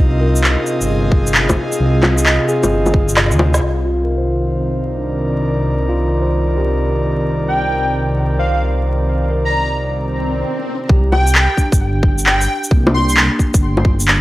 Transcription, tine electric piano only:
Already playing: D#4 G4
0.21 A#4
2.25 D#5
2.48 G#4
3.85 F4
4.04 A#4
4.17 C5
4.98 D4
5.89 F4
6.09 A#4
6.22 C5
6.57 G4
8.39 C5
9.30 A#4
9.50 D5
10.89 G4
11.57 D4
12.71 A#3
12.91 D4

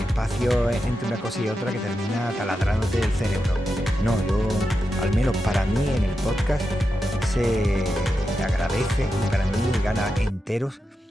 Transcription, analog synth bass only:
0.20 G1
0.30 G1
0.41 G1
0.62 G1
0.72 G1
0.83 G1
2.72 F#1
2.82 F#1
2.93 F#1
3.14 F#1
3.24 F#1
3.35 F#1
3.56 F#1
3.66 F#1
3.77 F#1
3.98 E1
4.08 F#1
4.19 F#1
4.40 F#1
4.50 F#1
4.61 F#1
4.82 F#1
4.92 F#1
5.02 F#1
5.23 F#1
5.34 F#1
5.44 F#1
5.65 E1
5.76 F#1
5.86 F#1
6.07 G1
6.18 G1
6.28 G1
6.49 G1
6.60 G1
6.70 G1
6.91 G1
7.02 G1
7.12 G1
7.33 D1
7.44 G1
7.54 G1
7.75 G1
7.86 G1
7.96 G1
8.17 G1
8.28 G1
8.38 G1
8.59 G1
8.70 G1
8.80 G1
9.01 G1
9.12 G1
9.22 G1
9.43 F#1
9.54 F#1
9.64 F#1
9.85 F#1
9.95 F#1
10.06 F#1
10.27 F#1

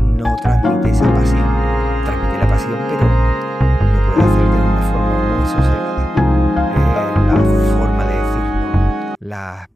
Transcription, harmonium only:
1.04 G#4 A#4 C5 A#5
4.20 F4 D#5 G#5
7.35 F#4 C#5

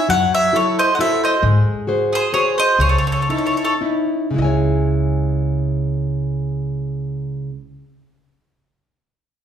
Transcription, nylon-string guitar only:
0.09 F#3
0.52 E4 F#4 A4
0.99 E4 F#4 A4
1.42 G#3
1.87 F#4 G#4 C5
2.33 F#4 G#4 C5
2.78 C#3
3.29 C#4 D#4 E4
3.81 C#4 D#4 E4
4.31 C#3 G#3
4.36 E4 D#5
4.42 C#5 G#5

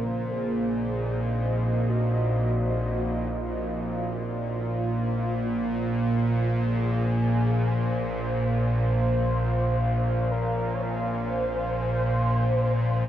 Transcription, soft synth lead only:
Already playing: A#4
0.31 G#4
1.89 F#4
2.41 F#4
4.51 F4
6.66 G#4
7.71 C5
8.74 C5
10.31 A#4
10.74 C#5
10.82 C5

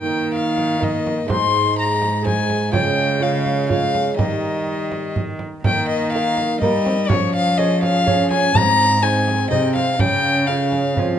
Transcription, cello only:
Already playing: D#3
1.31 G#2
2.73 C#3
4.18 D#3
5.64 D#3
6.60 G3
7.09 F3
8.54 G#2
9.51 C3
9.99 C#3
10.97 F3

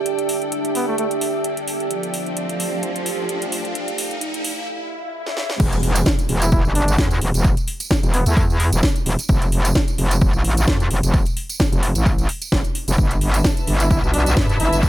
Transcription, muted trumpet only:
0.75 B3
0.88 A3
0.98 A3
6.42 E4
6.52 E4
6.75 D4
8.14 B3
8.26 A3
8.37 A3
13.80 E4
13.91 E4
14.14 D4
14.60 E4

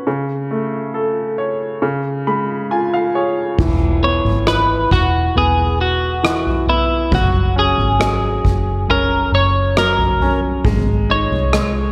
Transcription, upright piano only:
0.07 C#3
0.51 A3
0.94 A4
1.38 C#5
1.82 C#3
2.27 G#3 B5
2.71 F4 G#5
2.94 F5
3.15 G#4 C#5
3.60 E3
4.03 B3
4.47 E3
5.36 B3
6.23 E3
6.69 B3
7.13 F#3
7.56 C#4
8.00 F#3
8.89 C#4
9.77 F#3
10.22 C#4
10.65 G#3
11.10 D#4
11.53 G#3

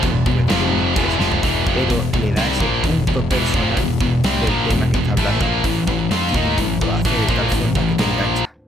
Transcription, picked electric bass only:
0.03 E1
0.26 E1
0.51 F1
0.96 E1
1.19 F1
1.43 E1
1.66 F1
1.90 E1
2.14 E1
2.36 C2
2.61 A#1
2.83 E1
3.07 E1
3.31 E1
3.54 F1
3.77 E1
4.01 E1
4.24 C2
4.48 A#1
4.71 E1
4.94 E1
5.17 A1
5.41 A#1
5.64 A1
5.88 A1
6.11 F2
6.34 D#2
6.58 A1
6.82 A1
7.05 A1
7.29 A#1
7.52 A1
7.75 A1
8.00 A#1

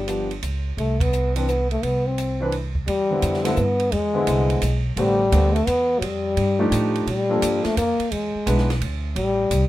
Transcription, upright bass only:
Already playing: G1
0.43 C#2
0.77 C2
1.83 C2
2.87 E2
3.22 F2
3.57 G2
3.92 E2
4.27 C2
4.62 B1
4.97 A1
5.32 D2
5.67 E2
6.01 F2
6.37 G2
6.71 A2
7.07 A#2
7.42 G2
7.65 muted upright bass stroke
7.77 F2
7.99 muted upright bass stroke
8.12 E2
8.35 muted upright bass stroke
8.46 B1
8.81 D2
9.16 A1
9.51 C2

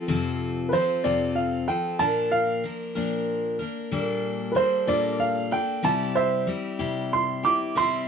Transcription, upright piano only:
0.69 B4
0.73 C5
1.04 D5
1.35 F5
1.68 G5
1.99 A5
2.31 F5
4.52 B4
4.56 C5
4.88 D5
5.20 F5
5.52 G5
5.85 A5
6.15 C5 E5
7.13 C6
7.45 D6
7.77 C6

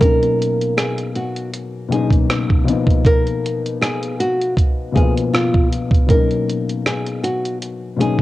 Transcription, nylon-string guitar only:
0.01 A#4
0.77 G#4
1.16 F#4
1.92 G#4
3.06 A#4
3.81 G#4
4.20 F#4
4.95 G#4
5.34 F4
6.10 A#4
6.86 G#4
7.23 F#4
8.00 G#4

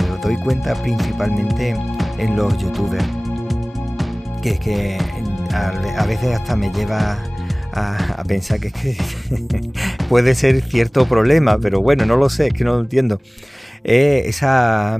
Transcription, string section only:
Already playing: F3 F4 C5 G#5
0.50 A#3 F4 C#5
4.50 F3 F4 C5 G#5
6.50 A#4

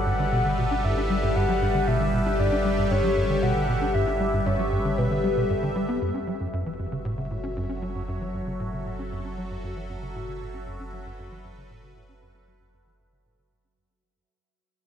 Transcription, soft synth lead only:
Already playing: F#5
0.84 E5
1.36 F#5
1.88 E5
2.39 D5
2.91 C#5
3.43 F#5
3.94 E5
4.46 C#5
4.98 B4

